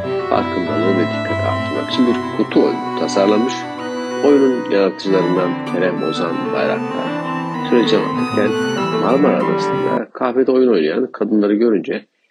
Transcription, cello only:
\new Staff \with { instrumentName = "Cello" } { \clef bass \time 4/4 \key e \minor \tempo 4 = 96 c8 b,8 a,4 g,8 a,8 b,8 c8 | b,2 b,4. r8 | e8 d4. c4 e4 | dis4 b,16 a,16 b,16 c16 e8 fis8 e16 d16 c16 b,16 | }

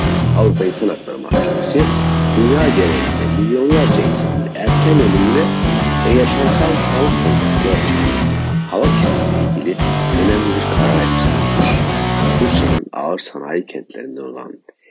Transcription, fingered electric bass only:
\new Staff \with { instrumentName = "Fingered electric bass" } { \clef bass \time 4/4 \key e \minor \tempo 4 = 94 f,,16 e,,8 r2 e,,4~ e,,16 | e,,16 f,,16 c,16 e,,8 r8 a,,16 e,,16 e,,8 r8 g,,8 f,,16 | g,,8. a,,16 d,8 e,,16 b,,16 e,,16 g,,16 b,,8 d,16 e,,16 f,,16 b,,16 | e,,16 f,,16 c,16 e,,8 r8 a,,16 e,,16 e,,8 r8 g,,8 f,,16 |
g,,8. a,,16 d,8 e,,16 b,,16 e,,16 g,,16 b,,8 d,16 e,,16 f,,16 b,,16 | }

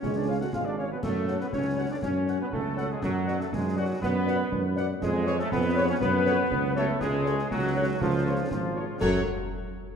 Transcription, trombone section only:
\new Staff \with { instrumentName = "Trombone section" } { \time 2/4 \key fis \minor \tempo 4 = 120 cis'16 d'16 eis'16 fis'16 eis'16 d'16 cis'16 b16 | a8. b16 cis'8. d'16 | cis'8. b16 a8. gis16 | fis8. a16 gis8 fis8 |
b4. r8 | gis8. a16 b8. cis'16 | b4. a8 | gis4 fis4 |
eis4 eis4 | fis8 r4. | }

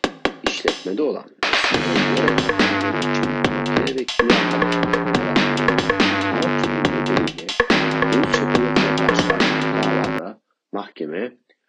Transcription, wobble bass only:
\new Staff \with { instrumentName = "Wobble bass" } { \clef bass \time 4/4 \key g \phrygian \tempo 4 = 141 r1 | g,,4 g,,16 aes,,8 g,4 g,,16 g,,4 | g,,4 r4 bes,,8. bes,,4 bes,,16 | g,,4 g,,16 aes,,8 g,4 g,,16 g,,4 |
g,,4 r4 aes,,8. aes,,8 g,,8. | aes,,4 aes,,16 bes,,8 aes,,4 aes,,16 aes,,4 | }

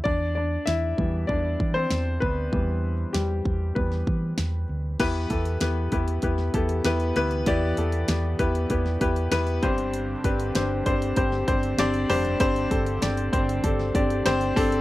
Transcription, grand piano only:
<<
  \new Staff \with { instrumentName = "Grand piano" } { \time 4/4 \key e \phrygian \tempo 4 = 97 <d' d''>8 <d' d''>8 <e' e''>4 <d' d''>8. <c' c''>8. <b b'>8~ | <b b'>4 <g g'>4 b'4. r8 | <b e' g' b'>8 <b e' g' a'>8 <b e' g' b'>8 <b e' g' b'>8 <b e' g' b'>8 <b e' g' a'>8 <b e' g' b'>8 <b e' g' b'>8 | <b e' g' d''>8 <b e' g' a'>8 <b e' g' b'>8 <b e' g' b'>8 <b e' g' b'>8 <b e' g' b'>8 <b e' g' b'>8 <c' d' g' c''>8~ |
<c' d' g' c''>8 <c' d' g' b'>8 <c' d' g' c''>8 <c' d' g' c''>8 <c' d' g' c''>8 <c' d' g' c''>8 <c' d' g' d''>8 <c' d' g' c''>8 | <c' d' g' c''>8 <c' d' g' a'>8 <c' d' g' d''>8 <c' d' g' c''>8 <c' d' g' a'>8 <c' d' g' d''>8 <c' d' g' c''>8 <c' d' g' a'>8 | }
  \new Staff \with { instrumentName = "Grand piano" } { \clef bass \time 4/4 \key e \phrygian r4. <e g b>4. r4 | <e g b>8 r4. <e g b>8 r4. | e4. r2 r8 | e4. r2 g,8~ |
g,4 r2 r8 g,8~ | g,4 r2. | }
>>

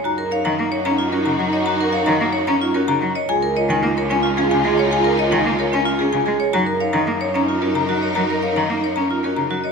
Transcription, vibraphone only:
\new Staff \with { instrumentName = "Vibraphone" } { \time 3/4 \key fis \major \tempo 4 = 111 fis'16 ais'16 cis''16 dis'16 r16 cis''16 cis'16 eis'16 fis'16 r8 cis''16 | fis'16 ais'16 cis''16 dis'16 r16 cis''16 cis'16 eis'16 fis'16 r8 cis''16 | gis'16 ais'16 cis''16 dis'16 r16 cis''16 cis'16 eis'16 gis'16 r16 gis'16 cis''16 | gis'16 ais'16 cis''16 dis'16 r16 cis''16 cis'16 eis'16 gis'16 r16 gis'16 cis''16 |
fis'16 ais'16 cis''16 dis'16 r16 cis''16 cis'16 eis'16 fis'16 r16 fis'16 cis''16 | fis'16 ais'16 cis''16 dis'16 r16 cis''16 cis'16 eis'16 fis'16 r16 fis'16 cis''16 | }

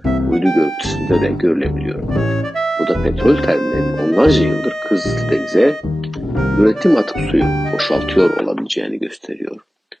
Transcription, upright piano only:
\new Staff \with { instrumentName = "Upright piano" } { \clef bass \time 4/4 \key g \minor \tempo 4 = 114 <c, c e bes c' g'>8 r4 <g,, g, e bes c' g'>8 <g,, g, g bes d' a'>8 r8 <d, d g bes d' a'>8 r32 fis,,32 g,,32 aes,,32 | <a,, a, e a cis' g'>8 r4 <e,, e, e a cis' g'>8 <d, d a c' g'>8 r8 <d, d a c' fis'>8 r8 | <ees, ees g bes g'>8 r4 <bes,, bes, ees g bes g'>8 r4 <ees, ees g bes g'>8 r32 a,,32 bes,,32 b,,32 | <c, c ees bes c' g'>8 r4 <g,, g, ees bes c' g'>8 <d, d g bes g'>8 r8 <d, d g bes g'>8 r8 | }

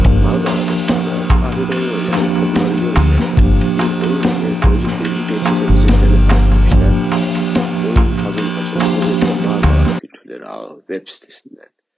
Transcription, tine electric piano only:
\new Staff \with { instrumentName = "Tine electric piano" } { \time 4/4 \key g \minor \tempo 4 = 72 <f bes d' g'>2~ <f bes d' g'>8 <f bes d' g'>4. | <f bes d' g'>2~ <f bes d' g'>8 <f bes d' g'>4. | <f bes d' g'>2~ <f bes d' g'>8 <f bes d' g'>4. | }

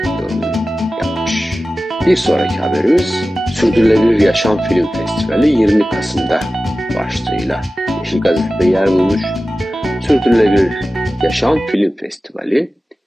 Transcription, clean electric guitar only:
\new Staff \with { instrumentName = "Clean electric guitar" } { \time 4/4 \key a \major \tempo 4 = 123 e'16 r8 e''16 r16 e''16 r16 e'16 e'16 e'16 r4 a'16 e'16 | fis'16 r16 fis''16 fis''16 r16 fis''16 r16 fis'16 fis'16 fis'16 r16 fis''16 r8 b'16 fis'16 | e'16 r16 e''16 e''16 r16 e''16 r16 e'16 e'16 e'16 r16 e''16 r8 a'16 e'16 | fis'16 r16 fis''16 fis''16 r16 fis''16 r16 fis'16 fis'16 r8 fis''16 r8. fis'16 |
e'16 r8 e''16 r16 e''16 r16 e'16 e'16 e'16 r16 e''16 r8 a'16 e'16 | fis'16 r16 fis''16 fis''16 r16 fis''16 r16 fis'16 r16 fis'16 r16 fis''16 r8 b'16 fis'16 | }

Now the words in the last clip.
yorumunu yapmış. Bir sonraki haberimiz Sürdürülebilir Yaşam Film Festivali 20 Kasım'da başlığıyla Yeşil Gazete'de yer bulmuş. Sürdürülebilir Yaşam Film Festivali